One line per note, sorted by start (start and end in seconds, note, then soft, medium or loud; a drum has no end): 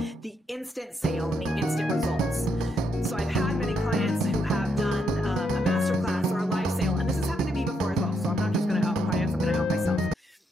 1.04 1.41 D#2 medium
1.04 1.59 D#3 medium
1.04 1.57 A#3 medium
1.04 1.57 C#4 medium
1.04 1.58 F#4 medium
1.04 pandeiro medium
1.20 pandeiro soft
1.32 pandeiro medium
1.45 1.58 D#2 medium
1.45 1.64 G#5 medium
1.45 pandeiro medium
1.62 2.17 A#2 medium
1.62 1.99 D#3 medium
1.62 1.79 A#3 soft
1.62 1.79 C#4 medium
1.62 1.79 F#4 medium
1.62 1.79 F#5 medium
1.62 pandeiro medium
1.77 1.92 G#5 medium
1.77 pandeiro soft
1.89 2.17 A#3 medium
1.89 2.17 C#4 medium
1.89 2.17 F#4 medium
1.89 2.05 F5 medium
1.89 pandeiro medium
2.03 2.16 D#2 medium
2.03 2.19 D#5 medium
2.03 pandeiro medium
2.19 2.68 A#1 medium
2.19 2.74 D#3 medium
2.19 2.37 C#5 medium
2.19 pandeiro medium
2.35 2.88 A#3 medium
2.35 2.88 C#4 medium
2.35 2.88 F#4 medium
2.35 pandeiro soft
2.47 pandeiro medium
2.61 pandeiro medium
2.77 3.02 A#1 medium
2.77 3.32 A#2 medium
2.77 pandeiro medium
2.92 3.31 A#3 medium
2.92 3.31 C#4 medium
2.92 3.31 F#4 medium
2.92 pandeiro soft
3.05 pandeiro medium
3.18 3.31 D#2 medium
3.18 pandeiro medium
3.35 3.72 G#1 loud
3.35 3.90 G#2 medium
3.35 3.72 F#3 soft
3.35 3.72 B3 medium
3.35 3.73 D#4 medium
3.35 3.52 F#4 medium
3.35 pandeiro medium
3.50 3.64 F4 medium
3.50 pandeiro soft
3.62 3.79 G#4 medium
3.62 pandeiro medium
3.76 3.89 G#1 medium
3.76 3.94 A4 medium
3.76 pandeiro medium
3.92 4.29 G#2 medium
3.92 4.48 D#3 medium
3.92 4.10 F#3 medium
3.92 4.10 B3 medium
3.92 4.10 D#4 medium
3.92 4.07 A#4 medium
3.92 pandeiro medium
4.08 4.16 D#4 medium
4.08 pandeiro soft
4.21 4.40 F#3 medium
4.21 4.40 B3 medium
4.21 4.40 D#4 medium
4.21 pandeiro medium
4.33 4.47 G#1 medium
4.33 pandeiro medium
4.50 4.99 C#2 medium
4.50 5.05 C#3 medium
4.50 4.60 G#3 medium
4.50 4.60 B3 medium
4.50 4.61 F4 medium
4.50 pandeiro medium
4.65 5.18 G#3 medium
4.65 5.19 B3 medium
4.65 5.19 F4 medium
4.65 pandeiro soft
4.78 5.32 G#4 medium
4.78 pandeiro medium
4.91 pandeiro medium
5.08 5.32 G#1 medium
5.08 5.63 G#2 soft
5.08 pandeiro medium
5.23 5.62 G#3 medium
5.23 5.62 B3 medium
5.23 5.62 F4 medium
5.23 pandeiro soft
5.36 5.67 B4 medium
5.36 pandeiro medium
5.49 5.62 C#2 medium
5.49 pandeiro medium
5.66 6.03 F#2 loud
5.66 6.21 F#3 medium
5.66 6.03 C#4 medium
5.66 6.03 F4 medium
5.66 6.04 A#4 medium
5.66 5.95 C#5 loud
5.66 pandeiro medium
5.81 pandeiro soft
5.94 pandeiro medium
6.07 6.20 F#2 medium
6.07 pandeiro medium
6.24 6.79 C#3 medium
6.24 6.60 F#3 medium
6.24 6.41 C#4 medium
6.24 6.41 F4 medium
6.24 6.41 A#4 medium
6.24 pandeiro medium
6.39 pandeiro soft
6.51 6.79 C#4 medium
6.51 6.79 F4 medium
6.51 6.79 A#4 medium
6.51 pandeiro medium
6.65 6.78 F#2 medium
6.65 pandeiro medium
6.81 7.30 C#2 medium
6.81 7.36 F#3 medium
6.81 pandeiro medium
6.96 7.49 C#4 medium
6.96 7.49 F4 medium
6.96 7.50 A#4 medium
6.96 pandeiro soft
7.09 pandeiro medium
7.23 pandeiro medium
7.39 7.63 C#2 medium
7.39 7.94 C#3 medium
7.39 pandeiro medium
7.54 7.93 C#4 medium
7.54 7.93 F4 medium
7.54 7.93 A#4 medium
7.54 pandeiro soft
7.67 pandeiro medium
7.80 7.93 F#2 medium
7.80 pandeiro medium
7.96 8.51 G#2 medium
7.96 8.34 G#2 loud
7.96 8.21 F#3 medium
7.96 8.21 C4 medium
7.96 8.21 D#4 medium
7.96 pandeiro medium
8.12 pandeiro soft
8.24 8.52 F#3 medium
8.24 8.52 C4 soft
8.24 8.53 D#4 medium
8.24 pandeiro medium
8.38 8.51 G#2 medium
8.38 pandeiro medium
8.54 9.09 D#3 medium
8.54 8.91 G#3 medium
8.54 pandeiro medium
8.69 8.93 F#3 medium
8.69 8.94 C4 medium
8.69 8.94 D#4 medium
8.69 pandeiro soft
8.83 pandeiro medium
8.96 9.09 G#2 medium
8.96 9.07 F#3 medium
8.96 9.07 C4 medium
8.96 9.07 D#4 medium
8.96 pandeiro medium
9.12 9.61 D#2 medium
9.12 9.67 G#2 medium
9.12 9.29 F#3 medium
9.12 9.30 C4 medium
9.12 9.30 D#4 medium
9.12 pandeiro medium
9.27 pandeiro soft
9.39 9.68 F#3 medium
9.39 9.68 C4 medium
9.39 9.68 D#4 medium
9.39 9.94 C5 medium
9.39 pandeiro medium
9.54 pandeiro medium
9.70 9.83 G#2 medium
9.70 10.14 D#3 medium
9.70 pandeiro medium
9.85 9.97 F#2 medium
9.85 10.09 F#3 medium
9.85 10.09 C4 medium
9.85 10.09 D#4 medium
9.85 pandeiro soft
9.98 10.10 F2 medium
9.98 10.14 D#5 medium
9.98 pandeiro medium